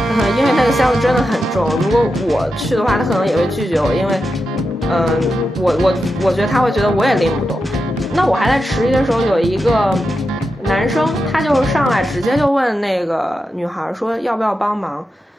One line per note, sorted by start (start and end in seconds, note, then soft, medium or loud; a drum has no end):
0.00 0.16 A#1 medium
0.00 0.14 C#3 medium
0.00 1.66 A#3 loud
0.00 1.68 A#3 loud
0.10 muted clean electric guitar stroke soft
0.20 0.40 A#1 medium
0.20 0.38 F3 medium
0.20 0.33 G#3 medium
0.20 0.33 C#4 medium
0.20 0.33 F4 medium
0.20 kick medium
0.20 snare medium
0.20 ride bell medium
0.20 high conga loud
0.20 shekere soft
0.34 muted clean electric guitar stroke soft
0.44 0.80 C#3 medium
0.44 0.62 F3 medium
0.44 0.81 F3 medium
0.44 0.81 G#3 medium
0.44 0.58 G#3 medium
0.44 0.81 C4 loud
0.44 0.57 C#4 medium
0.44 0.57 F4 loud
0.44 muted fingered electric bass stroke soft
0.44 ride bell soft
0.44 shekere medium
0.58 0.87 C#2 loud
0.58 muted clean electric guitar stroke medium
0.58 high conga medium
0.69 0.87 C#3 medium
0.69 0.84 G#3 medium
0.69 0.84 C#4 medium
0.69 0.85 F4 medium
0.69 open hi-hat medium
0.69 low conga medium
0.69 shekere soft
0.83 kick medium
0.83 snare soft
0.94 1.04 G#1 loud
0.94 1.03 D#3 medium
0.94 muted clean electric guitar stroke soft
0.94 ride bell soft
0.94 shekere medium
1.05 1.26 C2 medium
1.05 1.41 D#3 medium
1.05 1.24 F3 medium
1.05 1.41 G3 medium
1.05 1.40 A#3 medium
1.05 1.41 C4 loud
1.17 muted clean electric guitar stroke soft
1.17 kick medium
1.17 ride bell medium
1.17 high conga loud
1.17 low conga medium
1.17 shekere soft
1.30 1.48 D#3 medium
1.30 muted clean electric guitar stroke soft
1.30 snare medium
1.30 ride bell medium
1.42 1.55 A#3 medium
1.42 1.54 C4 medium
1.42 1.54 G4 medium
1.42 1.64 D#5 medium
1.42 snare soft
1.42 ride bell medium
1.42 high conga medium
1.42 shekere medium
1.54 1.74 G#1 medium
1.54 1.72 G3 medium
1.54 muted clean electric guitar stroke soft
1.54 high conga medium
1.65 1.90 D#3 loud
1.65 1.90 G3 medium
1.65 1.90 A#3 medium
1.65 1.90 C4 loud
1.65 1.88 G5 medium
1.65 muted clean electric guitar stroke soft
1.65 snare medium
1.65 high conga medium
1.65 shekere soft
1.78 1.86 D#3 medium
1.78 1.89 A#3 soft
1.78 1.90 C4 medium
1.78 1.90 G4 medium
1.78 snare medium
1.78 low conga medium
1.90 2.20 A#1 medium
1.90 2.08 C#3 medium
1.90 2.23 C#3 medium
1.90 2.05 G#3 medium
1.90 2.23 G#3 soft
1.90 2.24 C4 medium
1.90 2.05 C#4 medium
1.90 2.06 F4 medium
1.90 kick medium
1.90 closed hi-hat medium
2.03 high conga medium
2.14 2.32 F3 medium
2.14 muted clean electric guitar stroke soft
2.14 snare medium
2.14 closed hi-hat soft
2.14 high conga medium
2.28 2.56 G#1 medium
2.28 2.38 C#4 soft
2.28 2.39 F4 medium
2.28 snare medium
2.38 2.56 C#3 medium
2.38 muted clean electric guitar stroke soft
2.38 closed hi-hat medium
2.52 2.61 G#3 medium
2.52 2.62 C#4 medium
2.52 2.62 F4 medium
2.60 2.73 A#1 medium
2.60 2.80 C#3 medium
2.60 2.63 D4 medium
2.60 muted clean electric guitar stroke soft
2.60 closed hi-hat medium
2.64 2.86 A#3 medium
2.64 2.87 D#4 medium
2.64 low conga medium
2.76 muted clean electric guitar stroke soft
2.87 2.98 G#1 medium
2.87 3.20 C3 medium
2.87 2.97 D#3 medium
2.87 3.03 D#3 medium
2.87 3.21 G3 soft
2.87 3.03 A#3 medium
2.87 3.21 A#3 medium
2.87 3.03 C4 medium
2.87 3.11 C4 medium
2.87 3.12 F4 medium
2.87 muted clean electric guitar stroke medium
2.87 kick medium
2.87 closed hi-hat medium
2.99 3.09 G#1 medium
2.99 3.17 F3 medium
3.12 3.25 D#3 medium
3.12 3.24 A#3 medium
3.12 3.25 C4 medium
3.12 3.57 D#4 medium
3.12 3.60 G#4 medium
3.12 muted clean electric guitar stroke medium
3.12 snare soft
3.12 closed hi-hat soft
3.12 high conga medium
3.12 low conga medium
3.24 3.42 D#3 medium
3.24 muted fingered electric bass stroke soft
3.24 muted clean electric guitar stroke soft
3.24 snare medium
3.36 3.55 G1 medium
3.36 3.49 D#3 medium
3.36 3.48 A#3 medium
3.36 3.47 C4 medium
3.36 3.47 G4 medium
3.36 closed hi-hat medium
3.36 high conga medium
3.48 3.67 G3 medium
3.48 muted clean electric guitar stroke soft
3.60 muted clean electric guitar stroke soft
3.60 closed hi-hat medium
3.60 high conga medium
3.60 low conga medium
3.72 3.82 G#1 medium
3.72 muted clean electric guitar stroke soft
3.72 snare medium
3.83 4.04 A#1 medium
3.83 4.77 C#3 medium
3.83 4.02 C#3 medium
3.83 4.78 G#3 soft
3.83 4.00 G#3 medium
3.83 4.78 C4 medium
3.83 4.00 C#4 medium
3.83 4.00 F4 loud
3.83 kick medium
3.83 closed hi-hat medium
4.09 4.27 F3 medium
4.09 muted clean electric guitar stroke soft
4.09 snare medium
4.09 closed hi-hat soft
4.09 high conga medium
4.22 4.41 G#1 medium
4.22 4.34 C#4 soft
4.22 4.32 F4 medium
4.22 snare medium
4.34 4.51 C#3 medium
4.34 muted clean electric guitar stroke soft
4.34 closed hi-hat medium
4.46 4.56 G#3 medium
4.46 4.57 F4 medium
4.53 4.67 A#1 medium
4.53 4.57 D4 medium
4.58 4.76 C#3 medium
4.58 4.80 A#3 medium
4.58 4.81 D#4 medium
4.58 muted clean electric guitar stroke soft
4.58 closed hi-hat soft
4.58 low conga medium
4.71 muted clean electric guitar stroke medium
4.81 4.92 G#1 medium
4.81 5.51 C3 medium
4.81 4.97 D#3 medium
4.81 4.92 D#3 medium
4.81 5.51 G3 soft
4.81 5.51 A#3 medium
4.81 4.97 A#3 medium
4.81 5.04 C4 medium
4.81 4.97 C4 medium
4.81 5.04 F4 medium
4.81 4.98 G4 medium
4.81 kick medium
4.81 closed hi-hat medium
4.95 5.14 G#1 medium
4.95 5.13 F3 medium
5.06 5.19 D#3 medium
5.06 5.19 A#3 medium
5.06 5.19 C4 medium
5.06 5.51 F4 medium
5.06 5.19 G4 medium
5.06 5.54 A#4 loud
5.06 snare soft
5.06 closed hi-hat soft
5.06 high conga medium
5.06 low conga medium
5.18 5.38 C2 medium
5.18 5.37 D#3 medium
5.18 muted clean electric guitar stroke soft
5.18 snare medium
5.30 5.43 D#3 medium
5.30 5.43 A#3 medium
5.30 5.43 C4 medium
5.30 5.42 G4 medium
5.30 closed hi-hat medium
5.30 high conga medium
5.43 5.61 D#3 medium
5.43 muted clean electric guitar stroke soft
5.54 5.75 G#1 medium
5.54 muted clean electric guitar stroke soft
5.54 closed hi-hat medium
5.54 high conga medium
5.54 low conga medium
5.67 5.76 D#3 medium
5.67 muted clean electric guitar stroke medium
5.67 snare medium
5.67 closed hi-hat medium
5.78 6.09 A#1 medium
5.78 6.72 C#3 medium
5.78 5.98 C#3 medium
5.78 5.94 F3 medium
5.78 6.72 G#3 soft
5.78 5.94 G#3 medium
5.78 6.73 C4 medium
5.78 5.94 C#4 medium
5.78 5.94 F4 loud
5.78 kick medium
5.78 closed hi-hat medium
5.94 snare soft
6.03 6.22 F3 medium
6.03 muted clean electric guitar stroke soft
6.03 snare medium
6.03 closed hi-hat soft
6.03 high conga medium
6.16 6.45 G#1 medium
6.16 6.26 G#3 soft
6.16 6.26 C#4 medium
6.16 6.26 F4 medium
6.16 snare medium
6.28 muted clean electric guitar stroke medium
6.28 closed hi-hat medium
6.39 6.51 F3 medium
6.39 6.51 G#3 medium
6.39 6.52 C#4 medium
6.39 6.52 F4 medium
6.39 high conga medium
6.51 6.63 A#1 medium
6.51 6.71 C#3 medium
6.51 muted clean electric guitar stroke soft
6.51 closed hi-hat medium
6.51 low conga medium
6.61 6.76 C#5 medium
6.65 muted clean electric guitar stroke soft
6.75 6.87 G#1 loud
6.75 7.46 C3 medium
6.75 6.91 D#3 medium
6.75 6.86 D#3 medium
6.75 7.46 G3 soft
6.75 6.92 A#3 medium
6.75 7.47 A#3 medium
6.75 6.92 C4 medium
6.75 6.92 G4 medium
6.75 6.93 F5 medium
6.75 kick medium
6.75 closed hi-hat medium
6.88 6.98 G#1 medium
6.88 7.07 F3 medium
6.88 high conga medium
6.95 7.10 D#5 medium
7.00 7.12 A#3 medium
7.00 7.13 C4 medium
7.00 7.14 G4 medium
7.00 closed hi-hat medium
7.00 high conga medium
7.10 7.31 D#3 medium
7.10 7.26 A#4 medium
7.10 muted clean electric guitar stroke soft
7.10 muted fingered electric bass stroke soft
7.16 snare medium
7.24 7.44 G1 loud
7.24 7.38 D#3 medium
7.24 7.38 A#3 medium
7.24 7.38 C4 medium
7.24 7.38 G4 medium
7.24 7.41 G#4 medium
7.24 closed hi-hat medium
7.24 high conga medium
7.38 7.56 G3 medium
7.38 7.58 A#4 medium
7.38 muted clean electric guitar stroke soft
7.49 muted clean electric guitar stroke soft
7.49 closed hi-hat medium
7.49 high conga medium
7.49 low conga medium
7.59 7.71 G#1 medium
7.59 7.71 D#3 medium
7.59 7.74 G#4 medium
7.59 muted clean electric guitar stroke soft
7.64 snare medium
7.72 7.93 A#1 medium
7.72 8.06 C#3 medium
7.72 7.92 C#3 medium
7.72 7.89 G#3 medium
7.72 8.06 G#3 soft
7.72 8.07 C4 medium
7.72 7.89 C#4 medium
7.72 7.89 F4 medium
7.72 7.90 F4 medium
7.72 kick medium
7.72 closed hi-hat medium
7.90 8.06 E4 medium
7.97 8.16 F3 medium
7.97 muted clean electric guitar stroke soft
7.97 kick medium
7.97 snare medium
7.97 closed hi-hat medium
7.97 high conga medium
8.06 8.22 D#4 medium
8.06 8.21 F4 medium
8.11 8.30 G#1 medium
8.11 8.21 C#4 soft
8.11 snare medium
8.22 8.40 C#3 medium
8.22 8.69 A#3 medium
8.22 muted clean electric guitar stroke soft
8.22 closed hi-hat medium
8.35 8.45 G#3 medium
8.35 8.45 C#4 medium
8.35 8.45 F4 medium
8.45 8.57 A#1 medium
8.45 8.64 C#3 medium
8.45 kick medium
8.45 open hi-hat medium
8.45 low conga medium
8.59 muted clean electric guitar stroke soft
8.59 snare soft
8.69 8.82 G#1 loud
8.69 9.03 C3 medium
8.69 8.80 D#3 medium
8.69 8.86 D#3 medium
8.69 9.03 G3 soft
8.69 9.04 A#3 medium
8.69 8.86 A#3 medium
8.69 8.86 C4 medium
8.69 8.86 G4 medium
8.69 kick medium
8.69 closed hi-hat medium
8.83 9.03 G#1 medium
8.83 9.02 F3 medium
8.83 high conga medium
8.94 9.08 D#3 medium
8.94 9.06 A#3 medium
8.94 9.06 C4 medium
8.94 9.06 G4 medium
8.94 kick medium
8.94 closed hi-hat soft
8.94 high conga medium
8.94 low conga medium
9.07 9.28 C2 medium
9.07 9.26 D#3 medium
9.07 muted clean electric guitar stroke soft
9.07 snare medium
9.18 9.32 D#3 medium
9.18 9.32 A#3 medium
9.18 9.31 C4 medium
9.18 9.30 G4 loud
9.18 closed hi-hat medium
9.18 high conga medium
9.32 9.51 G3 medium
9.32 muted clean electric guitar stroke soft
9.43 9.63 G#1 medium
9.43 muted clean electric guitar stroke soft
9.43 closed hi-hat medium
9.43 high conga medium
9.43 low conga medium
9.55 9.65 D#3 medium
9.55 muted clean electric guitar stroke medium
9.55 snare medium
9.55 closed hi-hat soft
9.67 9.98 A#1 medium
9.67 10.37 C#3 soft
9.67 9.87 C#3 medium
9.67 9.83 G#3 medium
9.67 10.37 G#3 soft
9.67 10.38 C4 medium
9.67 9.83 C#4 medium
9.67 9.83 F4 medium
9.67 kick medium
9.67 closed hi-hat medium
9.67 low conga medium
9.92 10.10 F3 medium
9.92 muted clean electric guitar stroke soft
9.92 snare medium
9.92 closed hi-hat soft
9.92 high conga loud
10.04 10.34 G#1 medium
10.04 10.16 C#4 soft
10.04 10.16 F4 medium
10.08 snare medium
10.16 10.35 C#3 medium
10.16 muted clean electric guitar stroke soft
10.16 closed hi-hat medium
10.29 10.39 G#3 medium
10.29 10.40 C#4 medium
10.29 10.40 F4 medium
10.29 high conga medium
10.41 10.51 A#1 medium
10.41 10.59 C#3 medium
10.41 muted clean electric guitar stroke soft
10.41 closed hi-hat medium
10.41 low conga medium
10.53 muted clean electric guitar stroke soft
10.65 10.76 G#1 medium
10.65 11.35 C3 medium
10.65 10.80 D#3 medium
10.65 11.35 G3 soft
10.65 10.81 A#3 medium
10.65 11.36 A#3 medium
10.65 10.81 C4 medium
10.65 10.81 G4 medium
10.65 10.78 A#4 medium
10.65 muted clean electric guitar stroke medium
10.65 kick medium
10.65 closed hi-hat medium
10.78 10.87 G#1 medium
10.78 10.96 F3 medium
10.78 11.03 A#4 medium
10.89 11.03 D#3 medium
10.89 11.01 A#3 medium
10.89 11.01 C4 medium
10.89 11.03 G4 medium
10.89 snare soft
10.89 closed hi-hat medium
10.89 high conga medium
11.02 11.20 D#3 medium
11.02 11.62 D#5 medium
11.02 muted fingered electric bass stroke soft
11.02 muted clean electric guitar stroke soft
11.02 snare medium
11.13 11.33 G1 medium
11.13 11.27 D#3 medium
11.13 11.27 A#3 medium
11.13 11.26 G4 medium
11.13 muted clean electric guitar stroke medium
11.13 closed hi-hat medium
11.13 high conga medium
11.25 11.44 G3 medium
11.25 muted clean electric guitar stroke soft
11.38 muted clean electric guitar stroke soft
11.38 closed hi-hat medium
11.38 high conga medium
11.38 low conga medium
11.49 11.59 F2 medium
11.49 11.60 D#3 medium
11.49 muted clean electric guitar stroke soft
11.54 snare medium
11.62 11.83 A#1 medium
11.62 11.97 C3 medium
11.62 11.81 C#3 medium
11.62 11.96 C#3 medium
11.62 11.78 G#3 medium
11.62 11.96 G#3 soft
11.62 11.78 C#4 medium
11.62 11.78 F4 medium
11.62 12.11 C#5 medium
11.62 kick medium
11.62 closed hi-hat medium
11.86 12.05 F3 medium
11.86 muted clean electric guitar stroke soft
11.86 closed hi-hat soft
11.86 high conga medium
11.90 snare medium
11.99 12.19 G#1 medium
11.99 12.09 C#4 soft
11.99 12.09 F4 soft
11.99 snare medium
12.10 12.29 C#3 medium
12.10 muted clean electric guitar stroke soft
12.10 closed hi-hat medium
12.23 12.33 G#3 medium
12.23 12.33 C#4 medium
12.23 12.33 F4 medium
12.23 high conga medium
12.34 12.46 A#1 medium
12.34 12.48 C#3 medium
12.34 muted clean electric guitar stroke soft
12.34 closed hi-hat soft
12.34 low conga medium